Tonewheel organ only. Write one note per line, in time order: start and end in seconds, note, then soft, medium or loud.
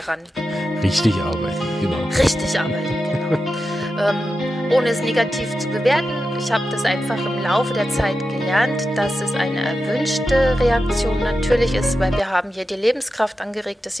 0.36 5.28 D#3 medium
0.36 5.28 G#3 medium
0.36 7.75 F4 soft
0.36 7.75 C5 medium
5.32 10.23 C#3 medium
5.32 10.23 G#3 soft
7.78 10.24 D#4 soft
7.78 10.24 A#4 medium
10.26 12.20 C3 medium
10.26 12.20 G#3 medium
10.26 12.20 D#4 medium
10.26 12.20 F4 medium